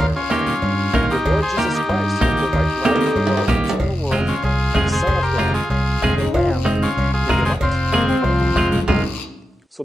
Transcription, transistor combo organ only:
0.16 1.07 C#4 medium
0.16 1.13 F4 medium
1.10 1.40 D#4 medium
1.10 1.40 G4 loud
1.42 1.57 G#4 medium
1.42 1.58 C5 loud
1.58 1.73 G4 medium
1.58 1.73 A#4 loud
1.75 3.45 D#4 medium
1.75 3.45 G4 medium
4.28 4.43 C#4 medium
4.28 4.44 F4 medium
4.44 4.89 F4 medium
4.44 4.88 G#4 medium
4.92 5.22 G#4 medium
4.92 5.24 C5 loud
5.23 5.53 G4 medium
5.23 5.52 A#4 loud
5.54 5.69 F4 medium
5.54 5.69 G#4 medium
5.70 6.15 F4 medium
5.70 6.15 G#4 medium
6.83 7.12 C#4 medium
6.83 7.12 F4 medium
7.14 7.29 F4 medium
7.14 7.30 G#4 medium
7.29 7.44 F4 medium
7.29 7.44 A#4 loud
7.45 7.53 G#4 medium
7.45 7.52 C5 loud
7.62 8.69 C4 medium
7.62 8.69 F4 medium
8.88 9.03 F4 medium

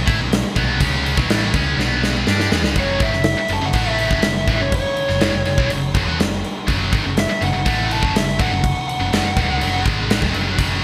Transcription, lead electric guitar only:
2.80 3.02 C#5 loud
3.03 3.49 E5 medium
3.53 3.63 A5 medium
3.66 3.88 F#5 medium
3.88 4.59 E5 medium
4.61 4.73 C#5 medium
4.75 5.69 C#5 medium
7.20 7.42 E5 medium
7.44 7.90 F#5 medium
7.92 8.15 A5 medium
8.16 8.39 E5 medium
8.41 8.87 F#5 medium
8.88 9.83 F#5 medium

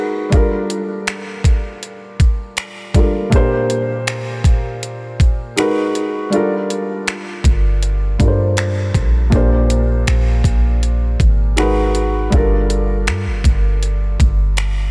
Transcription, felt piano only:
0.00 0.32 G#3 medium
0.00 0.32 D#4 medium
0.00 0.33 F#4 medium
0.00 0.33 A#4 medium
0.00 0.33 B4 medium
0.30 2.90 G3 medium
0.30 2.90 D4 medium
0.30 2.91 F4 medium
0.34 2.92 A4 medium
0.34 2.92 A#4 medium
2.94 3.32 G3 medium
2.94 3.31 D4 soft
2.94 3.33 F4 soft
2.94 3.33 A4 medium
2.94 3.33 A#4 medium
3.30 5.52 A#2 medium
3.30 5.53 A#3 medium
3.30 5.54 D4 medium
3.34 5.54 G4 medium
3.34 5.55 C5 medium
5.56 6.32 G#3 medium
5.56 6.32 D#4 medium
5.56 6.33 F#4 medium
5.56 6.33 A#4 medium
5.56 6.33 B4 medium
6.30 8.15 G3 medium
6.30 8.16 D4 medium
6.30 8.16 F4 medium
6.34 8.17 A4 medium
6.34 8.18 A#4 medium
8.18 9.32 G3 medium
8.18 9.31 D4 medium
8.18 9.32 F4 soft
8.18 9.33 A4 soft
8.18 8.27 A#4 soft
8.28 9.34 C5 medium
9.30 11.52 A#2 medium
9.30 11.53 A#3 medium
9.30 11.53 D4 medium
9.34 11.54 G4 medium
9.34 11.55 C5 medium
11.56 12.32 G#3 medium
11.56 12.32 D#4 medium
11.56 12.33 F#4 medium
11.56 12.33 A#4 medium
11.56 12.33 B4 medium
12.30 14.90 G3 medium
12.30 14.90 D4 medium
12.30 14.90 F4 medium
12.34 14.90 A4 medium
12.34 14.90 A#4 medium

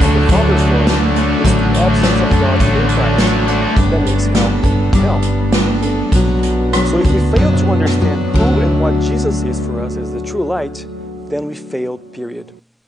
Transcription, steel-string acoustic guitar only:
0.00 0.29 D3 medium
0.00 0.30 A3 soft
0.00 0.30 D4 soft
0.00 0.29 A4 medium
0.29 0.87 D3 medium
0.29 0.86 F#3 medium
0.29 0.88 A3 medium
0.29 0.89 D4 medium
0.29 0.89 A4 medium
0.87 1.44 F#3 medium
0.87 1.46 A3 medium
0.87 1.46 D4 medium
0.87 1.46 A4 medium
1.44 2.02 D3 medium
1.44 2.00 F#3 medium
1.44 2.02 A3 medium
1.44 2.04 D4 medium
1.44 2.04 A4 medium
2.01 2.31 F#3 medium
2.01 2.31 A3 medium
2.01 2.32 D4 medium
2.01 2.30 A4 medium
2.31 2.59 A3 soft
2.31 2.60 D4 soft
2.31 2.60 A4 soft
2.59 3.17 D3 medium
2.59 3.18 F#3 medium
2.59 3.18 A3 medium
2.59 3.20 D4 medium
2.59 3.18 A4 medium
3.19 3.47 F#3 medium
3.19 3.48 A3 medium
3.19 3.48 D4 medium
3.19 3.47 A4 medium
3.48 3.78 A3 soft
3.48 3.77 D4 soft
3.48 3.76 A4 soft
3.77 4.34 G3 medium
3.77 4.35 B3 medium
3.77 4.37 D4 medium
3.77 4.36 A4 medium
4.35 4.64 G3 medium
4.35 4.64 B3 medium
4.35 4.63 D4 medium
4.35 4.62 A4 medium
4.63 4.94 B3 soft
4.63 4.93 D4 soft
4.63 4.92 A4 medium
4.94 5.51 G3 medium
4.94 5.52 B3 medium
4.94 5.54 D4 medium
4.94 5.53 A4 medium
5.52 5.82 G3 medium
5.52 5.83 B3 medium
5.52 5.83 D4 medium
5.52 5.81 A4 medium
5.82 6.14 B3 soft
5.82 6.13 D4 soft
5.82 6.12 A4 soft
6.14 6.74 B2 medium
6.14 6.73 F#3 medium
6.14 6.74 B3 medium
6.14 6.75 D4 medium
6.14 6.75 F#4 medium
6.75 7.05 F#3 medium
6.75 7.06 B3 medium
6.75 7.06 D4 medium
6.75 7.05 F#4 medium
7.06 7.37 B3 soft
7.06 7.38 D4 soft
7.06 7.37 F#4 medium
7.37 8.02 B2 medium
7.37 7.99 F#3 medium
7.37 8.00 B3 medium
7.37 8.02 D4 medium
7.37 8.03 F#4 medium
8.01 8.34 F#3 soft
8.01 8.35 B3 medium
8.01 8.36 D4 medium
8.01 8.36 F#4 medium
8.34 11.84 D3 medium
8.34 11.86 F#3 medium
8.34 11.88 A3 medium
8.40 11.90 D4 medium
8.40 11.91 F#4 medium

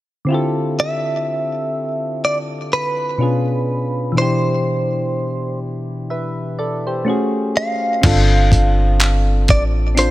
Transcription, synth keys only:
0.25 3.13 D3 medium
0.25 3.14 C4 medium
0.25 3.15 E4 medium
0.31 3.16 F4 medium
0.31 3.17 G4 medium
0.31 3.18 A4 medium
3.18 4.13 B2 medium
3.18 4.16 C#4 medium
3.18 4.16 D4 medium
3.18 4.17 F4 medium
3.22 4.18 G#4 medium
4.12 7.02 B2 medium
4.12 7.00 E3 medium
4.17 7.03 D4 medium
4.17 7.04 E4 medium
4.22 6.09 G4 medium
6.10 6.56 B4 medium
6.10 6.56 E5 medium
6.59 6.85 A4 medium
6.59 6.85 D5 medium
6.87 7.33 G4 soft
6.87 7.33 C5 medium
7.05 8.02 A3 medium
7.05 8.03 C#4 medium
7.05 8.04 F#4 medium
7.09 8.05 G#4 medium
8.02 9.43 C4 medium
8.02 9.44 D4 medium
8.02 9.45 F4 medium
8.06 9.45 A4 medium
9.95 10.11 C4 medium
9.95 10.11 D4 medium
9.95 10.11 F4 medium
10.00 10.11 C5 medium

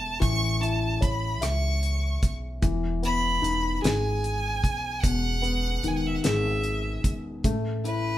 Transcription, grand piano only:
0.00 0.18 A3 medium
0.00 0.60 E4 soft
0.00 0.18 C#5 soft
0.00 0.58 E5 soft
0.20 2.58 E3 medium
0.60 2.18 E4 soft
1.01 2.58 C#5 soft
1.41 2.59 E5 medium
2.62 4.99 E3 medium
3.03 4.59 B3 soft
3.42 4.99 D#4 soft
3.82 5.39 G#4 medium
5.03 7.40 B2 medium
5.42 6.99 B3 medium
5.84 7.41 D#3 soft
6.24 7.41 G#4 medium
7.44 8.17 A3 medium
7.84 8.17 E4 medium

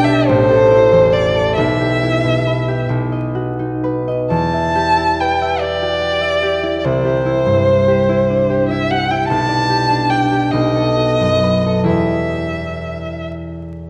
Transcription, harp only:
0.00 0.30 B1 medium
0.00 0.31 D4 medium
0.00 0.31 D5 medium
0.07 0.32 G4 medium
0.29 1.61 A1 medium
0.50 1.34 A4 soft
0.71 2.02 E4 soft
0.92 1.61 E2 soft
1.13 1.61 C5 soft
1.35 1.61 A4 soft
1.58 2.88 B1 medium
1.80 2.67 G4 soft
2.03 2.95 E4 soft
2.24 2.94 B2 soft
2.47 3.82 B4 soft
2.68 2.94 G4 soft
2.89 4.33 B1 soft
3.12 4.07 D#5 soft
3.35 4.33 F#4 soft
3.59 4.33 D#4 soft
3.84 5.19 B4 soft
4.08 4.34 D#5 soft
4.30 6.87 E2 soft
4.54 5.41 E5 soft
4.75 5.61 G4 soft
4.97 6.62 E4 soft
5.20 6.88 B4 soft
5.42 6.20 E5 soft
5.62 6.00 G4 soft
5.82 6.17 F#4 soft
6.01 6.41 G4 soft
6.21 9.32 E5 soft
6.43 7.04 G4 soft
6.63 7.24 E4 soft
6.85 9.33 C2 medium
7.05 7.87 G4 soft
7.26 8.08 E4 soft
7.46 9.32 G2 soft
7.66 9.32 C5 soft
7.88 8.49 G4 soft
8.09 8.70 E4 soft
8.30 8.64 D4 soft
8.50 8.90 G4 soft
8.71 9.09 E4 soft
8.92 9.68 G4 soft
9.11 9.33 E4 soft
9.30 10.52 B1 medium
9.49 10.09 D5 soft
9.70 10.31 G4 soft
9.90 10.56 D4 soft
10.10 10.56 D5 soft
10.32 10.57 G4 soft
10.53 11.92 B1 soft
10.76 11.65 A4 soft
10.97 11.92 F#4 soft
11.20 11.92 F#2 soft
11.43 11.87 B4 soft
11.66 11.92 A4 soft
11.84 13.89 E2 soft
11.84 13.89 E4 soft
11.84 13.89 G4 soft
11.88 13.89 B4 soft

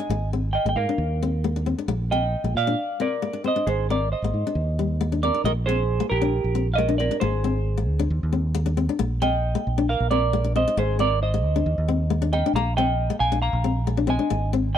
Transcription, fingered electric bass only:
0.09 0.56 G#1 medium
0.65 0.75 G#1 medium
0.76 0.85 G#2 medium
0.98 1.73 D#2 loud
1.88 2.35 A#1 medium
2.44 2.53 A#1 medium
2.55 2.73 A#2 medium
3.67 4.13 G#1 medium
4.22 4.31 G#1 medium
4.34 4.43 G#2 medium
4.55 5.29 D#2 medium
5.44 6.00 A#1 medium
6.11 6.39 A#1 medium
6.44 7.09 A#1 medium
7.22 7.88 G#1 medium
7.88 8.07 D2 medium
8.10 8.20 D#2 loud
8.23 8.87 D#2 loud
9.00 9.55 A#1 medium
9.67 9.94 A#1 medium
10.00 10.64 A#1 medium
10.77 11.44 G#1 medium
11.44 11.62 D2 medium
11.66 11.75 D#2 loud
11.78 12.42 D#2 medium
12.53 13.09 A#1 medium
13.20 13.48 A#1 medium
13.53 14.18 A#1 medium
14.31 14.78 G#1 medium

